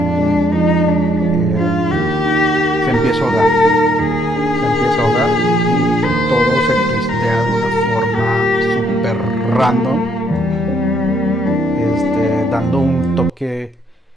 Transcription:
Already playing: grand piano F2 F3 G#3 D4, cello D4
0.18 grand piano G#3
0.52 grand piano F3, cello D#4
0.87 grand piano G#3, cello D4
1.22 grand piano F3
1.56 grand piano D4, cello F4
1.91 grand piano D#2, cello G4
2.24 grand piano D#4
2.58 grand piano A#3
2.94 grand piano A#2, cello A#4
3.29 grand piano G3
3.64 grand piano D#4
3.98 grand piano D#2, cello G#4
4.34 grand piano D4
4.69 grand piano A#3
5.04 grand piano A#2
5.38 grand piano F3
5.71 grand piano D4
6.04 grand piano D#2, cello C5
6.41 grand piano A#3
6.77 grand piano G3
7.09 grand piano A#2, cello A#4
7.48 grand piano G3
7.83 grand piano A#3
8.15 grand piano A#2, cello G4
8.52 grand piano A#3
8.87 grand piano G3, cello A#3
9.23 grand piano A#2
9.60 grand piano G3
9.94 grand piano A#3
10.30 grand piano E2, cello G3
10.68 grand piano C4
11.07 grand piano A#3
11.46 grand piano E3, cello D4
11.85 grand piano G3
12.24 grand piano C4
12.59 grand piano F2, cello C4
13.00 grand piano F3

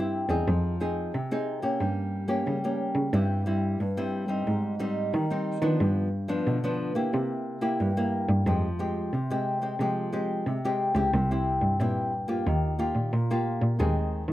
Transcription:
Already playing: cello G2, nylon-string guitar G2
0.00 nylon-string guitar C4 E4 G4
0.29 cello E2, nylon-string guitar C4 D#4 G#4
0.48 cello F2, nylon-string guitar F3
0.80 nylon-string guitar C4 D#4 G#4
1.14 nylon-string guitar C3, cello C3
1.31 nylon-string guitar C4 D#4 G#4
1.62 nylon-string guitar A#3 C#4 G4
1.80 cello G2, nylon-string guitar G3
2.28 nylon-string guitar A#3 C#4 G4
2.46 cello C#3, nylon-string guitar G3
2.64 nylon-string guitar A#3 C#4 G4
2.95 cello C#3
3.13 nylon-string guitar G2 G3 C4 E4, cello G2
3.46 nylon-string guitar G3 C4 E4
3.80 nylon-string guitar G2, cello G2
3.97 nylon-string guitar G3 C4 E4
4.28 nylon-string guitar G3 C4 D#4
4.47 nylon-string guitar G#2, cello G#2
4.79 nylon-string guitar G3 C4 D#4
5.13 nylon-string guitar D#3, cello D#3
5.30 nylon-string guitar G3 C4 D#4
5.62 cello D#3, nylon-string guitar F3 B3 D4
5.80 nylon-string guitar G2, cello G2
6.28 nylon-string guitar F3 B3 D4
6.47 cello B2, nylon-string guitar D3
6.64 nylon-string guitar F3 B3 D4
6.95 nylon-string guitar A#3 E4 G4
7.13 nylon-string guitar C3, cello C3
7.61 nylon-string guitar A#3 E4 G4
7.80 nylon-string guitar G2, cello G2
7.97 nylon-string guitar A#3 E4 G4
8.29 cello G2
8.46 cello F2, nylon-string guitar F3 G#3 C4 G4
8.79 nylon-string guitar G#3 C4 G4
9.13 cello C3, nylon-string guitar C3
9.30 nylon-string guitar G#3 C4 G4
9.61 nylon-string guitar G#3 C4 G4
9.80 cello C3, nylon-string guitar F3 G#3 C4 G4
10.12 nylon-string guitar G#3 C4 G4
10.46 cello C3, nylon-string guitar C3
10.65 nylon-string guitar G#3 C4 G4
10.95 cello C#2, nylon-string guitar C4 E4 G4
11.14 cello C2, nylon-string guitar C3
11.31 nylon-string guitar C4 E4 G4
11.61 cello G2
11.80 nylon-string guitar G2 C4 E4 G4, cello A#2
12.28 nylon-string guitar A#3 F4 G4
12.46 cello D#2, nylon-string guitar D#3
12.79 nylon-string guitar A#3 F4 G4
12.95 cello A#2
13.13 cello A#2, nylon-string guitar A#2
13.30 nylon-string guitar A#3 F4 G4
13.61 cello A#2
13.79 cello D#2, nylon-string guitar D#3 G#3 C4 G#4
14.28 cello D#3

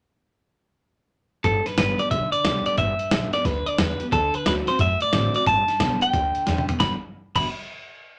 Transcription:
1.44 upright bass G1, steel-string acoustic guitar G2, clean electric guitar A4, kick, closed hi-hat
1.66 clean electric guitar B4, snare, closed hi-hat
1.77 upright bass G1, steel-string acoustic guitar D3 G3 B3 G4, clean electric guitar B4, snare, closed hi-hat
1.99 steel-string acoustic guitar B3 G4, clean electric guitar D5, closed hi-hat
2.11 upright bass B1, steel-string acoustic guitar D3, clean electric guitar E5, kick, closed hi-hat
2.32 clean electric guitar D5, muted upright bass stroke, closed hi-hat
2.44 upright bass C2, steel-string acoustic guitar D3 G3 B3 G4, snare, closed hi-hat
2.66 clean electric guitar D5, muted upright bass stroke, closed hi-hat
2.77 upright bass G1, steel-string acoustic guitar G2, clean electric guitar E5, kick, closed hi-hat
2.99 muted upright bass stroke, closed hi-hat
3.11 upright bass B1, steel-string acoustic guitar D3 G3 B3 G4, snare, closed hi-hat
3.33 steel-string acoustic guitar B3 G4, clean electric guitar D5, muted upright bass stroke, snare, closed hi-hat
3.45 upright bass D2, steel-string acoustic guitar D3, clean electric guitar B4, kick, snare, closed hi-hat
3.66 clean electric guitar D5, muted upright bass stroke, closed hi-hat
3.78 upright bass E2, steel-string acoustic guitar D3 G3 B3 G4, clean electric guitar B4, snare, closed hi-hat
4.00 steel-string acoustic guitar B3 G4, muted upright bass stroke, closed hi-hat
4.12 upright bass D2, steel-string acoustic guitar D3, clean electric guitar A4, kick, closed hi-hat
4.34 clean electric guitar B4, muted upright bass stroke, closed hi-hat
4.45 upright bass D2, steel-string acoustic guitar D3 A3 C4 F#4, clean electric guitar B4, snare, closed hi-hat
4.66 steel-string acoustic guitar C4 F#4, clean electric guitar C5, muted upright bass stroke, snare, closed hi-hat
4.78 upright bass F#2, steel-string acoustic guitar A2, clean electric guitar E5, kick, closed hi-hat
5.00 clean electric guitar D5, closed hi-hat
5.12 upright bass A1, steel-string acoustic guitar D3 A3 C4 F#4, snare, closed hi-hat
5.34 steel-string acoustic guitar C4 F#4, clean electric guitar D5, muted upright bass stroke, closed hi-hat
5.46 upright bass G1, steel-string acoustic guitar G2, clean electric guitar A5, kick, closed hi-hat
5.68 muted upright bass stroke, snare, closed hi-hat
5.80 upright bass B1, steel-string acoustic guitar D3 G3 B3 G4, kick, snare, closed hi-hat
6.01 steel-string acoustic guitar B3 G4, clean electric guitar G5, muted upright bass stroke, closed hi-hat
6.13 upright bass D2, steel-string acoustic guitar D3, kick, closed hi-hat
6.35 muted upright bass stroke, closed hi-hat
6.46 upright bass E2, steel-string acoustic guitar D3 G3 B3 G4, snare, closed hi-hat
6.58 mid tom
6.68 steel-string acoustic guitar B3 G4, muted upright bass stroke, closed hi-hat, floor tom
6.80 upright bass G1, steel-string acoustic guitar G2 B2 D3 G3 B3 G4, clean electric guitar B5, kick, snare
7.35 upright bass G1, steel-string acoustic guitar G2 B2 D3 G3 B3 G4, clean electric guitar B5, kick, crash

